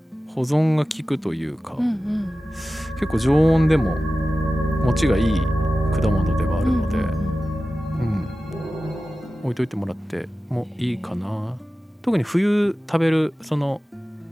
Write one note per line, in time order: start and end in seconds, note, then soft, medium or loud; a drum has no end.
1.89 10.83 G#1 medium
1.89 10.83 D#2 medium
1.89 10.74 C#5 medium
6.32 10.72 D#3 medium
7.15 10.71 G#5 medium
7.73 10.70 D#4 medium
8.27 10.70 G#4 medium
8.51 tam-tam medium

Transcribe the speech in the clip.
保存が効くというか、うんうん。結構常温でも持ちがいい果物ではあるので、うんうんうん。置いといてもらってもいいかな。特に冬食べるその